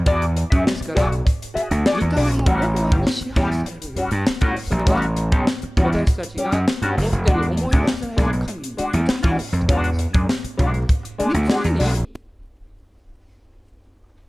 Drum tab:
HH |xxxx-xxxxxxx-xox|xxxx-xxxxxxx-xox|xxxx-xxxxxxx-xox|xxxx-xxxxxxx-xox|
SD |----o-o-----o---|----o-o-----o---|----o-------o---|----o-o-----o---|
BD |o--o--o-o-------|o--o--o------o--|o--o--o-o-------|o--o--o------o--|

HH |xxxx-xxxxxxx-xox|
SD |----o-------o---|
BD |o--o--o-o-------|